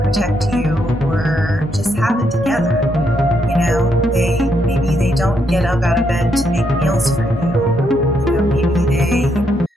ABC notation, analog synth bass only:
X:1
M:4/4
L:1/16
Q:1/4=124
K:A#phr
V:1 name="Analog synth bass" clef=bass
G,, G, G,, G,, B, D, G,, B,, C, G,, D, G,, G,, D, G,, G, | A,, A, A,, A,, C E, A,, C, D, A,, C, A,, A,, E, A,, A,, | A,, A, A,, A,, C E, A,, C, D, A,, C, A,, A,, E, A,, A,, | A,, A, A,, A,, C E, A,, C, D, A,, C, A,, A,, E, A,, A,, |
C, C C, C, E G, C, E, E, C, C, B, C, G, G, E, |]